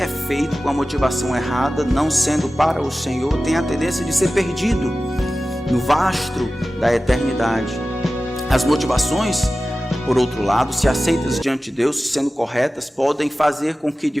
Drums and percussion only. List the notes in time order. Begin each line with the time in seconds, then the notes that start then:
0.05 closed hi-hat
0.51 snare, closed hi-hat
0.98 kick, closed hi-hat
1.44 closed hi-hat
1.91 kick, closed hi-hat
2.38 snare, closed hi-hat
2.84 closed hi-hat
3.31 kick, closed hi-hat
3.78 closed hi-hat
4.24 snare, closed hi-hat
4.72 kick, closed hi-hat
5.19 kick, snare
5.66 snare
6.14 snare
6.38 snare
6.62 snare
6.86 snare
7.09 kick, crash
7.56 ride
8.03 snare, ride
8.51 kick, ride
8.97 kick, ride
9.43 kick, ride
9.90 snare, ride
10.37 ride
10.83 kick, ride
11.30 ride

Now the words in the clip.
é feito com a motivação errada, não sendo para o Senhor, tem a tendência de ser perdido no vastro da eternidade. As motivações, por outro lado, se aceitas diante de Deus, sendo corretas, podem fazer com que de